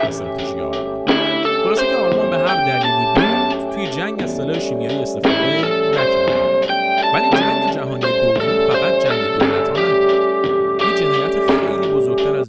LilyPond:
<<
  \new Staff \with { instrumentName = "Overdriven electric guitar" } { \time 12/8 \key a \mixolydian \tempo 4. = 58 r4. e'8 a'8 c''4 g''8 a''8 a''8 r4 | r4. e'8 a'8 c''4 g''8 a''8 a''8 r8 c''8 | a'8 c''8 a'4 g'4. g'2~ g'8 | }
  \new Staff \with { instrumentName = "Tonewheel organ" } { \time 12/8 \key a \mixolydian <a cis' g'>1. | <g a cis'>1. | <g a cis'>1. | }
  \new Staff \with { instrumentName = "Fingered electric bass" } { \clef bass \time 12/8 \key a \mixolydian a,,4. d,4. e,4. fis,4. | e,4. a,,4. b,,4. cis,4. | a,,4. g,,4. e,,4. g,,4. | }
  \new DrumStaff \with { instrumentName = "Drums" } \drummode { \time 12/8 <hh bd>8 hh8 hh8 <hh sn>8 hh8 hh8 <hh bd>8 hh8 hh8 <hh sn>8 hh8 hh8 | <hh bd>8 hh8 hh8 <hh sn>8 hh8 hh8 <hh bd sn>8 hh8 hh8 <hh sn>8 hh8 hh8 | <hh bd>8 hh8 hh8 <hh sn>8 hh8 hh8 <hh bd>8 hh8 hh8 <hh sn>8 hh8 hh8 | }
>>